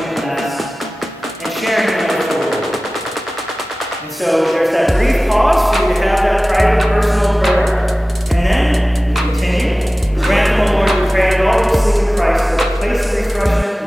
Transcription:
0.00 1.43 A1 medium
0.17 kick loud
0.17 snare medium
0.17 closed hi-hat medium
0.38 snare medium
0.38 closed hi-hat medium
0.60 kick loud
0.60 snare medium
0.60 closed hi-hat medium
0.81 snare medium
0.81 closed hi-hat medium
1.03 kick loud
1.03 snare medium
1.03 closed hi-hat medium
1.24 snare medium
1.24 closed hi-hat soft
1.30 closed hi-hat medium
1.35 closed hi-hat soft
1.40 closed hi-hat medium
1.45 3.15 A#1 medium
1.45 kick loud
1.45 snare medium
1.45 closed hi-hat medium
1.56 snare medium
1.67 snare medium
1.67 closed hi-hat medium
1.78 snare medium
1.88 kick loud
1.88 snare medium
1.88 closed hi-hat medium
1.99 snare medium
2.10 snare loud
2.10 closed hi-hat medium
2.21 snare medium
2.31 kick loud
2.31 snare medium
2.31 closed hi-hat medium
2.42 snare medium
2.53 snare loud
2.53 closed hi-hat medium
2.64 snare medium
2.74 kick loud
2.74 snare loud
2.74 closed hi-hat medium
2.85 snare medium
2.95 snare loud
2.95 closed hi-hat soft
3.01 closed hi-hat medium
3.06 snare medium
3.06 closed hi-hat soft
3.11 closed hi-hat medium
3.17 4.03 G1 medium
3.17 kick loud
3.17 snare loud
3.17 closed hi-hat medium
3.28 snare medium
3.38 snare loud
3.38 closed hi-hat medium
3.49 snare medium
3.60 kick loud
3.60 snare loud
3.60 closed hi-hat medium
3.71 snare medium
3.81 snare loud
3.81 closed hi-hat medium
3.92 snare medium
4.46 snare medium
4.57 high tom medium
4.78 mid tom medium
4.88 6.58 F1 medium
4.88 kick loud
4.88 closed hi-hat medium
4.88 crash loud
5.10 closed hi-hat medium
5.31 closed hi-hat medium
5.53 closed hi-hat medium
5.74 clap loud
5.74 closed hi-hat medium
5.96 closed hi-hat medium
6.17 closed hi-hat medium
6.38 closed hi-hat medium
6.44 closed hi-hat medium
6.49 closed hi-hat medium
6.55 closed hi-hat medium
6.60 8.29 A1 medium
6.60 closed hi-hat medium
6.81 clap medium
6.81 closed hi-hat medium
6.81 high woodblock medium
7.02 closed hi-hat medium
7.24 closed hi-hat medium
7.45 clap loud
7.45 closed hi-hat medium
7.67 closed hi-hat medium
7.88 closed hi-hat medium
8.10 closed hi-hat medium
8.15 closed hi-hat medium
8.21 closed hi-hat medium
8.26 closed hi-hat medium
8.31 10.01 A#1 medium
8.31 kick loud
8.31 closed hi-hat medium
8.53 closed hi-hat medium
8.74 closed hi-hat medium
8.96 closed hi-hat medium
9.17 clap loud
9.17 closed hi-hat medium
9.38 closed hi-hat medium
9.60 closed hi-hat medium
9.81 closed hi-hat medium
9.87 closed hi-hat medium
9.92 closed hi-hat medium
9.97 closed hi-hat medium
10.03 11.72 G1 medium
10.03 closed hi-hat medium
10.24 clap medium
10.24 closed hi-hat medium
10.24 high woodblock medium
10.46 closed hi-hat medium
10.67 closed hi-hat medium
10.88 clap loud
10.88 closed hi-hat medium
11.10 closed hi-hat medium
11.31 closed hi-hat medium
11.53 closed hi-hat soft
11.58 closed hi-hat medium
11.64 closed hi-hat soft
11.69 closed hi-hat medium
11.74 13.43 F1 medium
11.74 kick loud
11.74 closed hi-hat medium
11.96 closed hi-hat medium
12.17 closed hi-hat medium
12.38 closed hi-hat medium
12.60 clap loud
12.60 closed hi-hat medium
12.81 closed hi-hat medium
13.03 closed hi-hat medium
13.24 closed hi-hat soft
13.30 closed hi-hat medium
13.35 closed hi-hat soft
13.41 closed hi-hat medium
13.46 13.62 A1 medium
13.46 closed hi-hat medium

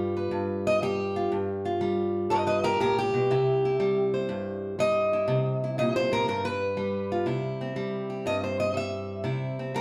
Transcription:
0.00 0.31 G2 medium
0.00 0.82 G3 medium
0.00 1.15 F4 soft
0.00 0.16 B4 medium
0.17 1.30 B4 soft
0.31 1.30 G2 medium
0.67 0.83 D#5 loud
0.82 1.80 G3 medium
0.82 1.32 G4 loud
1.16 1.30 F4 soft
1.32 2.30 G2 medium
1.65 3.28 F4 soft
1.81 3.79 G3 medium
2.30 2.80 G2 medium
2.30 2.36 B4 medium
2.30 2.46 D#5 loud
2.47 2.58 B4 medium
2.47 2.64 D#5 loud
2.64 2.79 G4 medium
2.64 2.80 A#4 loud
2.80 3.13 A2 medium
2.80 2.97 G4 medium
2.80 2.97 A#4 loud
2.98 3.97 G4 loud
3.14 3.30 B2 medium
3.31 4.29 C3 medium
3.31 3.64 E4 medium
3.65 5.12 E4 soft
3.80 4.78 G3 medium
4.14 4.79 C5 medium
4.29 5.28 G2 medium
4.79 6.76 G3 medium
4.79 5.78 D#5 loud
5.13 5.27 E4 medium
5.28 6.27 C3 medium
5.64 6.26 E4 soft
5.78 6.11 A#2 medium
5.78 5.95 D#5 loud
5.96 6.12 C5 loud
6.12 6.27 A2 medium
6.12 6.27 A#4 loud
6.28 7.27 G2 medium
6.28 6.44 A#4 medium
6.45 7.27 B4 loud
6.77 7.75 G3 medium
7.12 7.25 F4 medium
7.26 8.25 C3 medium
7.26 9.24 E4 medium
7.61 9.59 C4 soft
7.76 8.73 G3 medium
8.10 8.26 G4 soft
8.26 9.25 G2 medium
8.26 8.43 D#5 loud
8.44 8.59 C5 medium
8.60 8.76 D#5 medium
8.74 9.74 G3 medium
8.74 9.26 E5 medium
9.24 9.80 C3 medium
9.24 9.75 E4 medium
9.59 9.80 C4 soft
9.74 9.80 G3 medium
9.74 9.80 A#4 loud

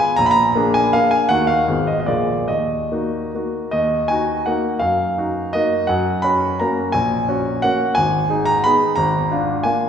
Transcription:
0.00 0.16 B3 medium
0.00 0.16 F4 medium
0.00 0.16 G#4 medium
0.00 0.18 G#5 loud
0.16 0.55 A#1 medium
0.16 0.24 A#5 loud
0.26 0.33 B5 loud
0.31 0.75 A#5 loud
0.56 0.90 A#3 medium
0.56 0.91 D4 medium
0.56 0.91 G#4 medium
0.74 0.94 G#5 loud
0.93 1.27 A#3 medium
0.93 1.27 D4 medium
0.93 1.27 G#4 medium
0.93 1.12 F5 loud
1.11 1.29 G#5 medium
1.29 1.67 D#2 medium
1.29 1.64 A#3 soft
1.29 1.65 D#4 soft
1.29 1.65 F#4 soft
1.29 1.48 F#5 loud
1.47 1.88 F5 loud
1.68 2.07 G#1 medium
1.68 2.04 B3 soft
1.68 2.04 F4 soft
1.68 2.05 G#4 soft
1.87 1.98 D#5 medium
2.00 2.08 D#5 medium
2.06 2.47 A#1 medium
2.06 2.44 A#3 soft
2.06 2.45 F4 soft
2.06 2.45 G#4 soft
2.06 2.47 D5 medium
2.48 2.90 D#2 medium
2.48 3.54 D#5 medium
2.92 3.30 A#3 soft
2.92 3.30 D#4 soft
2.92 3.30 F#4 soft
3.35 3.70 A#3 soft
3.35 3.70 D#4 soft
3.35 3.70 F#4 soft
3.71 4.08 D#2 medium
3.71 4.09 D#5 medium
4.08 4.44 D#4 soft
4.08 4.45 F#4 medium
4.08 4.47 G#5 medium
4.46 4.79 A#3 medium
4.46 4.79 D#4 soft
4.46 4.79 F#4 medium
4.46 4.82 F#5 medium
4.79 5.16 F#2 medium
4.79 5.53 F5 medium
5.18 5.51 D#4 medium
5.18 5.51 F#4 medium
5.53 5.86 A#3 medium
5.53 5.86 D#4 medium
5.53 5.86 F#4 medium
5.53 5.88 D#5 medium
5.87 6.23 F#2 medium
5.87 6.24 F#5 medium
6.22 6.57 C#4 medium
6.22 6.57 F#4 medium
6.22 6.59 B5 loud
6.59 6.91 A#3 medium
6.59 6.92 C#4 medium
6.59 6.92 F#4 medium
6.59 6.94 A#5 medium
6.92 7.28 A#1 medium
6.92 7.63 G#5 loud
7.29 7.60 C#4 medium
7.29 7.60 F#4 medium
7.62 7.93 A#3 medium
7.62 7.93 C#4 medium
7.62 7.93 F#4 medium
7.62 7.95 F#5 loud
7.95 8.28 G#1 medium
7.95 8.46 G#5 loud
8.30 8.60 D#4 medium
8.30 8.61 G#4 medium
8.46 8.63 A#5 loud
8.64 8.94 B3 medium
8.64 8.94 D#4 medium
8.64 8.94 G#4 medium
8.64 8.96 B5 loud
8.95 9.29 G#1 medium
8.95 9.64 A#5 loud
9.31 9.61 D4 medium
9.31 9.62 F4 medium
9.63 9.88 A#3 soft
9.63 9.88 D4 soft
9.63 9.88 F4 medium
9.63 9.88 G#5 medium

